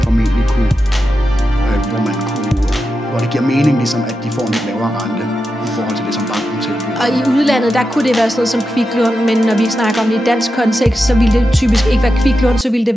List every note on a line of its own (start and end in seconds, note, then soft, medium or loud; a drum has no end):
0.03 0.68 G1 loud
0.03 7.21 A#2 medium
0.03 3.60 D4 medium
0.03 3.60 F4 medium
0.03 3.60 G4 medium
0.03 1.82 D5 medium
0.03 kick loud
0.03 closed hi-hat medium
0.26 closed hi-hat medium
0.48 closed hi-hat medium
0.71 1.80 G1 loud
0.71 kick loud
0.71 closed hi-hat medium
0.78 closed hi-hat medium
0.86 closed hi-hat medium
0.93 clap loud
0.93 closed hi-hat medium
1.39 closed hi-hat medium
1.84 3.62 C5 loud
1.84 closed hi-hat medium
2.06 closed hi-hat soft
2.14 closed hi-hat soft
2.21 closed hi-hat medium
2.29 closed hi-hat medium
2.36 closed hi-hat medium
2.44 closed hi-hat medium
2.51 2.74 G1 loud
2.51 kick loud
2.51 closed hi-hat soft
2.51 open hi-hat medium
2.57 closed hi-hat medium
2.63 closed hi-hat medium
2.68 closed hi-hat medium
2.74 clap loud
2.74 closed hi-hat medium
3.19 closed hi-hat medium
3.64 7.21 A3 medium
3.64 7.21 D4 medium
3.64 7.21 F4 medium
3.64 7.21 D5 medium
3.64 5.43 D5 loud
3.64 7.21 A#5 medium
3.64 closed hi-hat medium
3.87 closed hi-hat medium
4.09 closed hi-hat medium
4.32 closed hi-hat medium
4.39 closed hi-hat medium
4.47 closed hi-hat medium
4.54 clap loud
4.54 closed hi-hat medium
5.00 closed hi-hat medium
5.44 7.23 E5 medium
5.44 closed hi-hat medium
5.67 closed hi-hat medium
5.90 closed hi-hat medium
6.12 closed hi-hat medium
6.20 closed hi-hat medium
6.27 closed hi-hat medium
6.35 clap loud
6.35 closed hi-hat medium
6.80 closed hi-hat medium
7.25 10.82 A#3 medium
7.25 12.61 C4 medium
7.25 10.82 E4 medium
7.25 10.82 A#4 medium
7.25 12.61 C5 medium
7.25 10.82 E5 medium
7.25 12.61 G5 medium
7.25 12.61 C6 medium
7.25 closed hi-hat medium
7.47 closed hi-hat medium
7.70 closed hi-hat medium
7.93 closed hi-hat medium
8.00 closed hi-hat medium
8.08 closed hi-hat medium
8.15 clap loud
8.15 closed hi-hat medium
8.60 closed hi-hat medium
9.05 closed hi-hat medium
9.28 closed hi-hat soft
9.35 closed hi-hat soft
9.43 closed hi-hat medium
9.50 closed hi-hat medium
9.58 closed hi-hat medium
9.65 closed hi-hat medium
9.73 closed hi-hat soft
9.73 open hi-hat medium
9.79 closed hi-hat medium
9.84 closed hi-hat medium
9.90 closed hi-hat medium
9.95 clap loud
9.95 closed hi-hat medium
10.41 closed hi-hat medium
10.86 11.51 G#1 loud
10.86 12.61 G#3 medium
10.86 12.61 D#4 medium
10.86 12.61 G#4 medium
10.86 12.61 G5 medium
10.86 kick loud
10.86 closed hi-hat medium
11.08 closed hi-hat medium
11.31 closed hi-hat medium
11.54 12.61 G#1 loud
11.54 kick loud
11.54 closed hi-hat medium
11.61 closed hi-hat medium
11.69 closed hi-hat medium
11.76 clap loud
11.76 closed hi-hat medium
12.21 closed hi-hat medium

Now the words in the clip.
formentlig kunne øh, hvor, man kunne, øh, hvor det giver mening, ligesom, at de får en lidt lavere rente i forhold til det, som banken tilbyder. Og i udlandet, der kunne det være sådan noget som kviklån, men når vi snakker om det i dansk kontekst, så ville det typisk ikke være kviklån, så ville det